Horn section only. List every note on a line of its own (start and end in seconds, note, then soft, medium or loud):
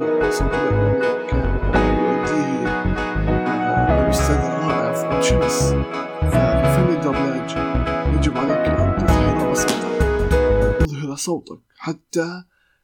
0.20 0.38 B3 medium
0.20 0.38 D#4 medium
0.20 0.38 F#4 medium
0.20 0.38 G#4 medium
0.51 0.68 B3 medium
0.51 0.69 D#4 medium
0.51 0.69 F#4 medium
0.51 0.69 G#4 medium
1.00 1.11 B3 medium
1.00 1.12 D#4 medium
1.00 1.12 F#4 medium
1.00 1.12 G#4 medium
1.74 1.91 B3 medium
1.74 1.91 D#4 medium
1.74 1.91 F#4 medium
1.74 1.91 G#4 medium
2.23 2.34 B3 medium
2.23 2.34 D#4 medium
2.23 2.34 F#4 medium
2.23 2.34 G#4 medium
2.65 2.83 B3 medium
2.65 2.83 D#4 medium
2.65 2.83 F#4 medium
2.65 2.83 G#4 medium
2.96 3.13 B3 medium
2.96 3.13 D#4 medium
2.96 3.13 F#4 medium
2.96 3.14 G#4 medium
3.45 3.56 B3 medium
3.45 3.56 D#4 medium
3.45 3.56 F#4 medium
3.45 3.57 G#4 medium
4.18 4.36 B3 medium
4.18 4.36 C#4 medium
4.18 4.36 E4 medium
4.18 4.36 G#4 medium
4.68 4.79 B3 medium
4.68 4.79 C#4 medium
4.68 4.79 E4 medium
4.68 4.79 G#4 medium
5.10 5.28 B3 medium
5.10 5.28 C#4 medium
5.10 5.28 E4 medium
5.10 5.28 G#4 medium
5.41 5.58 B3 medium
5.41 5.58 C#4 medium
5.41 5.58 E4 medium
5.41 5.58 G#4 medium
5.90 6.01 B3 medium
5.90 6.01 C#4 medium
5.90 6.01 E4 medium
5.90 6.02 G#4 medium
6.63 6.81 B3 medium
6.63 6.81 C#4 medium
6.63 6.81 E4 medium
6.63 6.81 G#4 loud
7.13 7.24 B3 medium
7.13 7.24 C#4 medium
7.13 7.24 E4 medium
7.13 7.24 G#4 medium
7.55 7.73 B3 medium
7.55 7.73 C#4 medium
7.55 7.73 E4 medium
7.55 7.73 G#4 medium
7.86 8.03 B3 medium
7.86 8.03 C#4 medium
7.86 8.03 E4 medium
7.86 8.03 G#4 medium
8.35 8.46 B3 medium
8.35 8.46 C#4 medium
8.35 8.46 E4 medium
8.35 8.46 G#4 medium
9.08 9.26 B3 medium
9.08 9.26 D#4 medium
9.08 9.26 F#4 medium
9.08 9.26 G#4 medium
9.58 9.69 B3 medium
9.58 9.69 D#4 medium
9.58 9.69 F#4 medium
9.58 9.69 G#4 medium
10.00 10.17 B3 medium
10.00 10.17 D#4 medium
10.00 10.18 F#4 medium
10.00 10.18 G#4 medium
10.30 10.48 B3 medium
10.30 10.48 D#4 medium
10.30 10.48 F#4 medium
10.30 10.48 G#4 medium
10.80 10.85 B3 medium
10.80 10.85 D#4 medium
10.80 10.85 F#4 medium
10.80 10.85 G#4 medium